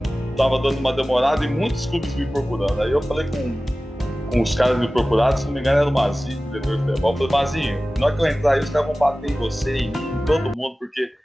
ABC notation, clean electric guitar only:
X:1
M:4/4
L:1/8
Q:"Swing 16ths" 1/4=91
K:Bbdor
V:1 name="Clean electric guitar" clef=bass
[B,,F,A,D] [F,A,D] [B,,F,A,D] [F,A,D] [B,,F,A,D] [F,A,D] [B,,F,A,D] [F,A,D] | [F,,C,E,A,C] [E,A,C] [F,,C,E,A,C] [E,A,C] [C,E,A,C] [E,A,C] [F,,C,E,A,C] [F,A,C] | [D,F,A,C] [F,A,C] [D,F,A,C] [F,A,C] [D,F,A,C] [F,A,C] [D,F,A,C] [G,CE] | [A,,E,G,CE] [G,CE] [A,,E,G,CE] [G,CE] [E,G,CE] [G,CE] [A,,E,G,CE] [G,CE] |]